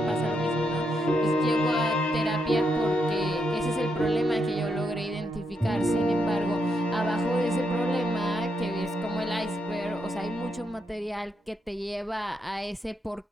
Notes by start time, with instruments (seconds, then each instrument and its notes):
Already playing: grand piano A#2, cello D#3, violin F#4 A#4
0.38 violin F4
1.07 grand piano D#4 F#4 A#4, violin D#4 C5
2.47 grand piano D#4 F#4 A#4, violin F#4 A#4
3.22 violin F4
3.97 cello D#3, grand piano D#4 F#4 A#4, violin F#4
5.60 grand piano A#2, cello F3, violin D4 A#4
5.68 grand piano A#3
5.75 grand piano D4
5.81 grand piano F4
5.89 grand piano A#4
5.96 grand piano F5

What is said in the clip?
pasa lo mismo, ¿no? Entonces llego a terapia porque ese es el problema que yo logré identificar. Sin embargo, abajo de ese problema, que ves como el iceberg, o sea, hay mucho material que te lleva a ese por